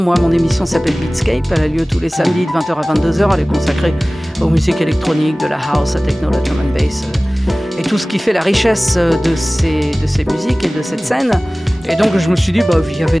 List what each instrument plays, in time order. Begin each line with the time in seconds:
0.14 upright bass E1, upright piano F#3 B3 E4 A4 D5, kick, closed hi-hat
0.39 closed hi-hat
0.51 kick, closed hi-hat
0.71 upright piano F#3 B3 E4 A4 B4, closed hi-hat
0.87 snare, closed hi-hat
1.21 upright bass F#1, kick, closed hi-hat
1.44 closed hi-hat
1.56 upright bass E1, kick, closed hi-hat
1.78 closed hi-hat
1.92 kick, closed hi-hat
2.12 upright piano G5, closed hi-hat
2.25 upright piano A5, snare, closed hi-hat
2.47 upright piano B5
2.60 upright piano A5, closed hi-hat
2.82 upright piano G5, closed hi-hat
2.94 upright bass D2, upright piano F#3 B3 E4 A4 D5, kick, closed hi-hat
3.18 closed hi-hat
3.30 kick, closed hi-hat
3.50 upright piano F#3 B3 E4 A4 D5
3.54 closed hi-hat
3.67 snare, closed hi-hat
4.01 upright bass E2, kick, snare, closed hi-hat
4.24 closed hi-hat
4.35 upright bass D2, closed hi-hat
4.57 kick, closed hi-hat
4.68 upright piano F#3 B3 E4 A4 D5, closed hi-hat
4.91 kick, closed hi-hat
5.04 upright piano F#5, snare, closed hi-hat
5.40 upright piano A5, closed hi-hat
5.62 upright piano A5, closed hi-hat
5.72 upright bass C2, upright piano F#3 B3 E4 A4 D5, kick, closed hi-hat
5.97 closed hi-hat
6.09 kick, closed hi-hat
6.30 upright piano F#3 B3 E4 A4 D5, closed hi-hat
6.45 snare, closed hi-hat
6.79 upright bass D2, kick, closed hi-hat
7.02 closed hi-hat
7.14 upright bass C2, kick, closed hi-hat
7.36 closed hi-hat
7.47 upright piano F#3 B3 E4 A4 D5, kick, closed hi-hat
7.71 closed hi-hat
7.84 snare, closed hi-hat
8.19 closed hi-hat
8.41 closed hi-hat
8.52 upright bass B1, upright piano G3 B3 D#4 F#4 A4, kick, closed hi-hat
8.76 closed hi-hat
8.88 kick, closed hi-hat
9.08 upright piano G3 B3 D#4 F#4 A4, closed hi-hat
9.24 snare, closed hi-hat
9.46 closed hi-hat
9.59 upright bass D#2, kick, snare, closed hi-hat
9.82 closed hi-hat
9.93 upright bass F#1, closed hi-hat
10.15 kick, closed hi-hat
10.26 upright piano G3 B3 D#4 F#4 B4, closed hi-hat
10.49 kick, closed hi-hat
10.63 snare, closed hi-hat
10.85 closed hi-hat
10.98 closed hi-hat
11.20 closed hi-hat
11.32 upright bass E2, upright piano G3 D4 F#4 F#5, kick, closed hi-hat
11.55 closed hi-hat
11.67 kick, closed hi-hat
11.89 upright piano E5, closed hi-hat
12.02 upright piano E5, snare, closed hi-hat
12.37 upright bass F#2, kick, closed hi-hat
12.58 upright piano D5, closed hi-hat
12.72 upright bass E2, upright piano G3 D4 F#4, kick, closed hi-hat
12.94 closed hi-hat
13.06 upright piano B4, kick, closed hi-hat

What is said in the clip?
Moi, mon émission s'appelle Beatscape. Elle a lieu tous les samedis de 20h à 22h. Elle est consacrée aux musiques électroniques, de la house, la techno, la drum and bass. et tout ce qui fait la richesse de ces, de ces musiques et de cette scène. Et donc, je me suis dit, bah, il y avait